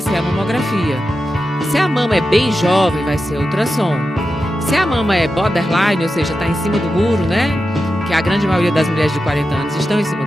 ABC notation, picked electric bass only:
X:1
M:4/4
L:1/8
Q:1/4=117
K:D
V:1 name="Picked electric bass" clef=bass
D,, A,,,2 A,,, D,, D,3 | D,, A,,,2 C,, C,, D,3 | C,, E,,2 E,, C,, C,3 | C,, E,,2 F,,, F,,, G,, F,, E,, |
D,, A,,,2 A,,, D,, D,3 |]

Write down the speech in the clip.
ser a mamografia. Se a mama é bem jovem, vai ser ultrassom. Hum. Se a mama é borderline, ou seja, está em cima do muro, né? que a grande maioria das mulheres de 40 anos estão em cima